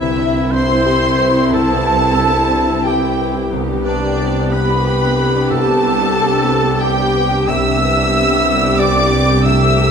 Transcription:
Already playing: felt piano C2 B4, double bass section C2, cello section C2, harp C3 G3 E4, french horn section C4 E4, viola section C4 E4, cor anglais E4, clarinet E4, violin section E5, flute section E5
0.00 felt piano E4
0.17 felt piano D4, harp G4
0.34 felt piano E4
0.51 felt piano D4, cor anglais C5, clarinet C5, flute section C6, violin section C6
0.64 harp E5
0.69 felt piano E4
0.86 felt piano G4
1.03 felt piano E4
1.09 harp G4
1.19 felt piano B4
1.32 harp E4, felt piano E4
1.51 felt piano C2, harp C3, cor anglais A4, clarinet A4, flute section A5, violin section A5
1.67 felt piano B3
1.76 harp G3
1.85 felt piano B4
1.97 harp E4, felt piano E4
2.18 felt piano D4, harp G4
2.34 felt piano E4
2.42 harp B4
2.51 felt piano D4
2.64 felt piano E4, harp E5
2.84 felt piano G4, cor anglais G4, harp B4, flute section G5, violin section G5
2.88 clarinet G4
3.02 felt piano E4
3.08 harp G4
3.19 felt piano B4
3.30 harp E4
3.35 felt piano E4
3.51 felt piano C2, double bass section C2, cello section C2, harp C3, viola section B3 G4, french horn section B3 G4
3.68 felt piano D4
3.74 harp G3
3.83 cor anglais D4, felt piano B4, flute section D5, violin section D5
3.88 clarinet D4
3.95 harp D4
4.01 felt piano D4
4.18 felt piano C4, harp G4
4.35 felt piano D4
4.41 harp B4
4.52 felt piano C4, cor anglais B4, clarinet B4, flute section B5, violin section B5
4.63 harp D5
4.69 felt piano D4
4.84 felt piano G4, harp B4
5.02 felt piano D4, harp G4
5.19 felt piano B4
5.28 harp D4
5.35 felt piano D4
5.49 felt piano C2, harp C3, cor anglais A4, clarinet A4, violin section A5, flute section A5
5.68 harp G3, felt piano B3
5.84 felt piano B4
5.93 harp D4
6.01 felt piano D4
6.15 felt piano C4, harp G4
6.34 felt piano D4
6.38 harp B4
6.50 felt piano C4
6.60 harp D5
6.66 felt piano D4
6.81 cor anglais G4, felt piano G4, clarinet G4, harp B4, violin section G5, flute section G5
6.98 felt piano D4
7.03 harp G4
7.15 felt piano B4
7.26 harp D4
7.31 felt piano D4
7.47 felt piano C2, double bass section C2, cello section C2, harp C3, viola section B3 G4, french horn section B3 G4, cor anglais E5, clarinet E5, violin section E6
7.52 flute section E6
7.66 felt piano D4
7.70 harp G3
7.83 felt piano B4
7.91 harp D4
7.97 felt piano D4
8.12 felt piano C4, harp G4
8.31 felt piano D4, harp B4
8.47 felt piano C4
8.56 harp D5
8.63 felt piano D4
8.77 felt piano G4, harp B4, cor anglais D5, clarinet D5, flute section D6, violin section D6
8.95 felt piano D4
9.01 harp G4
9.12 felt piano B4
9.23 harp D4
9.29 felt piano D4
9.43 felt piano C2, harp C3, viola section A3, french horn section A3, cor anglais E5, clarinet E5, flute section E6, violin section E6
9.63 felt piano C4
9.67 harp G3
9.79 felt piano A4

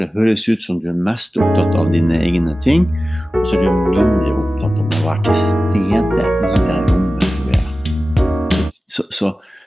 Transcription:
1.38 tine electric piano F#2, upright piano A3 C#4 D#4 G#4
2.05 tine electric piano C#2
2.69 tine electric piano D#2
3.21 tine electric piano B1
3.34 tine electric piano B1, upright piano F#4 A4
3.52 upright piano A4 C#5
3.66 upright piano G#4 B4
3.85 upright piano F#4 A4
3.95 tine electric piano C#2, upright piano B3 D#4 E4
4.00 upright piano F#4
4.63 tine electric piano G#2
5.24 tine electric piano F#2, upright piano A#3 D#4 E4
5.29 upright piano G#4
5.79 tine electric piano A#1
5.91 tine electric piano A#1, upright piano E4 G#4
6.10 upright piano F#4 A#4
6.23 upright piano A#4 C#5
6.43 upright piano C#5 E5
6.53 tine electric piano B1, upright piano A#3 C#4 D#4, kick, closed hi-hat
6.58 upright piano F#4
6.88 kick, closed hi-hat
7.21 tine electric piano C#2, snare, closed hi-hat
7.54 kick, open hi-hat
7.85 tine electric piano D#2, closed hi-hat
8.17 upright piano A#3 C#4 D#4 F#4, kick, closed hi-hat
8.50 tine electric piano D#2, snare, closed hi-hat

